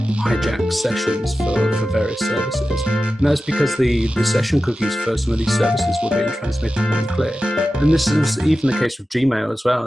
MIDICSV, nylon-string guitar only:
0, 0, Header, 1, 2, 480
1, 0, Start_track
1, 0, Key_signature, -1, "major"
1, 0, Tempo, 325556
1, 861, Time_signature, 4, 2, 24, 8
1, 13056, End_track
2, 0, Start_track
2, 0, Title_t, "Nylon-string guitar"
2, 0, Program_c, 0, 24
2, 872, Note_on_c, 0, 69, 88
2, 1314, Note_off_c, 0, 69, 0
2, 1574, Note_on_c, 0, 69, 81
2, 1801, Note_off_c, 0, 69, 0
2, 1829, Note_on_c, 0, 65, 81
2, 1902, Note_off_c, 0, 65, 0
2, 2059, Note_on_c, 0, 65, 85
2, 2300, Note_on_c, 0, 69, 81
2, 2307, Note_off_c, 0, 65, 0
2, 2538, Note_off_c, 0, 69, 0
2, 2544, Note_on_c, 0, 72, 91
2, 3444, Note_off_c, 0, 72, 0
2, 3491, Note_on_c, 0, 72, 97
2, 3739, Note_off_c, 0, 72, 0
2, 3739, Note_on_c, 0, 74, 96
2, 3979, Note_off_c, 0, 74, 0
2, 3985, Note_on_c, 0, 72, 88
2, 4430, Note_off_c, 0, 72, 0
2, 8301, Note_on_c, 0, 77, 100
2, 8513, Note_off_c, 0, 77, 0
2, 8531, Note_on_c, 0, 77, 112
2, 9000, Note_off_c, 0, 77, 0
2, 9006, Note_on_c, 0, 74, 85
2, 9252, Note_off_c, 0, 74, 0
2, 9252, Note_on_c, 0, 72, 93
2, 10181, Note_off_c, 0, 72, 0
2, 10199, Note_on_c, 0, 72, 77
2, 11112, Note_off_c, 0, 72, 0
2, 11163, Note_on_c, 0, 74, 83
2, 11396, Note_off_c, 0, 74, 0
2, 11416, Note_on_c, 0, 72, 67
2, 11866, Note_off_c, 0, 72, 0
2, 13056, End_track
0, 0, End_of_file